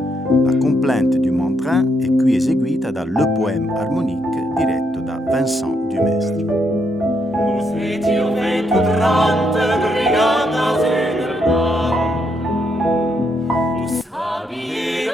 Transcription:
0.00 0.25 G2 medium
0.00 0.26 D3 soft
0.00 0.27 B3 medium
0.00 0.28 D4 medium
0.00 0.25 B4 medium
0.00 0.32 G5 medium
0.25 2.38 C5 medium
0.30 1.70 C3 medium
0.30 2.41 E4 medium
0.65 1.34 G3 medium
1.00 2.07 C4 medium
1.35 2.44 G3 medium
1.71 3.14 C3 medium
2.08 3.15 C4 soft
2.45 3.16 G3 soft
3.16 5.97 A2 medium
3.16 3.70 C5 soft
3.16 3.70 E5 soft
3.16 3.72 G5 medium
3.54 4.92 E3 soft
3.69 4.57 C5 soft
3.69 4.57 E5 soft
3.69 4.22 A5 medium
3.89 4.59 C4 soft
4.24 5.61 E4 soft
4.24 4.50 A5 medium
4.51 4.59 A5 soft
4.57 5.29 C4 soft
4.57 5.28 C5 soft
4.57 5.25 E5 soft
4.57 5.24 G5 medium
4.96 5.97 E3 soft
5.27 5.98 C4 soft
5.27 5.95 G4 soft
5.27 5.96 C5 soft
5.27 5.95 E5 medium
5.66 6.00 E4 soft
5.96 6.50 G#4 medium
5.96 6.50 B4 soft
5.96 6.52 E5 medium
6.01 8.71 G#2 medium
6.35 7.69 E3 soft
6.49 7.85 G#4 soft
6.49 7.36 B4 soft
6.49 7.04 D5 medium
6.71 7.38 G#3 soft
7.00 7.36 E5 medium
7.05 8.37 B3 soft
7.34 8.02 E5 medium
7.34 8.06 G#5 medium
7.38 8.06 G#3 soft
7.38 8.05 B4 medium
7.74 8.72 E3 soft
8.03 8.72 G#3 soft
8.03 8.70 G#4 medium
8.03 8.70 B4 medium
8.03 8.52 E5 medium
8.42 8.74 E4 soft
8.71 11.42 F#2 medium
8.71 10.07 A4 medium
8.71 9.23 D#5 medium
8.71 9.20 F#5 medium
9.08 10.40 D#3 soft
9.21 10.57 B4 medium
9.21 10.08 D#5 medium
9.21 9.70 G#5 medium
9.43 10.11 D#4 medium
9.71 10.09 G#5 medium
9.77 11.09 F#4 medium
10.06 10.77 A4 medium
10.06 10.73 D#5 medium
10.06 10.78 F#5 medium
10.13 10.77 D#4 soft
10.45 11.43 D#3 soft
10.74 11.42 A4 medium
10.74 11.42 B4 medium
10.74 11.46 D#5 medium
10.79 11.44 D#4 soft
11.13 11.45 F#4 soft
11.41 11.95 E5 medium
11.45 14.01 E2 medium
11.45 12.79 E4 medium
11.45 12.79 B4 medium
11.81 13.15 B2 soft
11.92 12.48 B5 medium
11.96 12.83 E5 medium
11.96 12.78 G#5 medium
12.13 12.82 E3 soft
12.44 12.82 A5 medium
12.49 13.86 G#3 soft
12.80 13.53 G#5 medium
12.84 13.52 E3 soft
12.84 14.01 B4 medium
12.84 13.53 E5 medium
13.18 14.01 B2 soft
13.50 14.01 B5 medium
13.54 14.01 E3 soft
13.54 14.01 E5 medium
13.54 14.01 G#5 medium
13.89 14.01 B3 soft

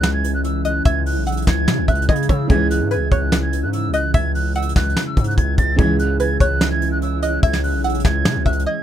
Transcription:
0.00 0.82 C#2 loud
0.00 2.45 C#3 medium
0.00 5.75 C#3 medium
0.00 5.75 E3 medium
0.00 2.45 G#3 medium
0.00 5.75 G#3 medium
0.00 2.46 E4 medium
0.00 5.75 E4 medium
0.00 2.47 G#4 medium
0.00 0.61 C#5 medium
0.00 0.12 F#6 medium
0.00 snare loud
0.14 0.31 G#6 medium
0.24 closed hi-hat medium
0.34 0.43 F#6 medium
0.44 0.62 E6 medium
0.44 closed hi-hat medium
0.65 0.84 D#5 medium
0.65 0.83 F#6 medium
0.65 closed hi-hat medium
0.85 1.18 C#2 loud
0.85 1.24 E5 loud
0.85 1.03 G#6 loud
0.85 kick loud
0.85 closed hi-hat medium
1.06 1.24 F#6 medium
1.06 open hi-hat medium
1.16 1.46 B1 loud
1.27 1.85 F#5 medium
1.27 1.44 E6 medium
1.27 closed hi-hat medium
1.32 closed hi-hat medium
1.37 closed hi-hat medium
1.42 closed hi-hat medium
1.47 1.69 C#2 loud
1.47 1.86 G#6 medium
1.47 kick loud
1.47 snare loud
1.68 1.79 C#3 loud
1.68 snare loud
1.78 1.88 C#2 loud
1.88 2.08 C#2 loud
1.88 2.08 E5 medium
1.88 2.06 F#6 medium
1.88 kick medium
1.88 closed hi-hat medium
1.95 closed hi-hat medium
2.02 closed hi-hat medium
2.09 2.29 C#3 loud
2.09 2.28 D#5 medium
2.09 2.26 G#6 medium
2.09 kick loud
2.09 closed hi-hat medium
2.16 closed hi-hat medium
2.22 closed hi-hat medium
2.29 2.49 C#3 loud
2.29 2.49 C#5 medium
2.29 2.47 E6 medium
2.29 kick loud
2.29 closed hi-hat medium
2.47 2.82 C#2 loud
2.47 2.79 G#2 medium
2.47 5.73 C#3 medium
2.47 2.79 C#3 loud
2.47 2.79 E3 loud
2.47 5.74 G#3 medium
2.47 5.75 E4 medium
2.47 5.75 G#4 medium
2.47 2.67 G#6 loud
2.47 kick loud
2.47 closed hi-hat medium
2.70 2.88 F#6 medium
2.70 closed hi-hat medium
2.81 2.98 G#2 loud
2.91 3.10 B4 medium
2.91 3.09 G#6 medium
2.91 closed hi-hat medium
2.96 3.11 C#2 loud
3.11 3.64 C#2 loud
3.11 3.90 C#5 medium
3.11 3.40 F#6 medium
3.11 kick loud
3.11 closed hi-hat medium
3.32 snare loud
3.42 3.60 G#6 medium
3.53 closed hi-hat medium
3.63 3.90 G#2 loud
3.63 3.72 F#6 medium
3.73 3.91 E6 medium
3.73 closed hi-hat medium
3.89 4.13 C#2 loud
3.94 4.13 D#5 medium
3.94 4.11 F#6 medium
3.94 closed hi-hat medium
4.14 4.73 C#2 loud
4.14 4.53 E5 loud
4.14 4.32 G#6 loud
4.14 kick loud
4.14 closed hi-hat medium
4.35 4.52 F#6 medium
4.35 open hi-hat medium
4.55 5.75 F#5 medium
4.55 4.73 E6 medium
4.55 closed hi-hat medium
4.62 closed hi-hat medium
4.69 closed hi-hat medium
4.76 4.96 C#2 loud
4.76 5.05 F#6 medium
4.76 kick loud
4.76 snare loud
4.83 closed hi-hat medium
4.90 closed hi-hat soft
4.97 snare loud
5.07 5.24 E6 medium
5.17 5.37 G#2 loud
5.17 kick medium
5.17 closed hi-hat medium
5.24 5.36 F#6 medium
5.24 closed hi-hat medium
5.31 closed hi-hat soft
5.38 5.57 C#2 loud
5.38 5.55 G#6 medium
5.38 kick loud
5.38 closed hi-hat medium
5.58 5.78 C#2 loud
5.58 5.76 A6 medium
5.58 kick loud
5.58 closed hi-hat medium
5.76 6.38 C#2 loud
5.76 6.08 G#2 loud
5.76 8.82 C#3 medium
5.76 6.08 C#3 loud
5.76 8.82 C#3 medium
5.76 6.08 E3 loud
5.76 8.82 E3 medium
5.76 8.82 G#3 medium
5.76 8.82 E4 medium
5.76 8.82 E4 loud
5.76 8.82 G#4 medium
5.76 5.96 G#6 loud
5.76 kick loud
5.76 closed hi-hat medium
5.99 6.17 F#6 medium
5.99 closed hi-hat medium
6.20 6.39 B4 medium
6.20 6.37 G#6 medium
6.20 closed hi-hat medium
6.40 7.39 C#2 loud
6.40 7.19 C#5 medium
6.40 6.69 F#6 medium
6.40 kick loud
6.40 closed hi-hat medium
6.61 snare loud
6.71 6.89 G#6 medium
6.82 closed hi-hat medium
6.92 7.00 F#6 loud
7.02 7.20 E6 medium
7.02 closed hi-hat medium
7.22 7.42 D#5 medium
7.22 7.40 F#6 medium
7.22 closed hi-hat medium
7.43 7.75 C#2 loud
7.43 7.82 E5 loud
7.43 7.61 G#6 loud
7.43 kick loud
7.43 closed hi-hat medium
7.53 snare medium
7.64 7.81 F#6 medium
7.64 open hi-hat medium
7.74 8.03 B1 loud
7.84 8.42 F#5 medium
7.84 8.02 E6 medium
7.84 closed hi-hat medium
7.89 closed hi-hat medium
7.94 closed hi-hat medium
8.00 closed hi-hat medium
8.05 8.27 C#2 loud
8.05 8.43 G#6 medium
8.05 kick loud
8.05 snare loud
8.25 8.37 C#3 loud
8.25 snare loud
8.36 8.45 C#2 loud
8.46 8.66 C#2 loud
8.46 8.65 E5 medium
8.46 8.63 F#6 medium
8.46 kick medium
8.46 closed hi-hat medium
8.53 closed hi-hat medium
8.60 closed hi-hat medium
8.66 8.82 D#5 medium
8.66 8.82 G#6 medium

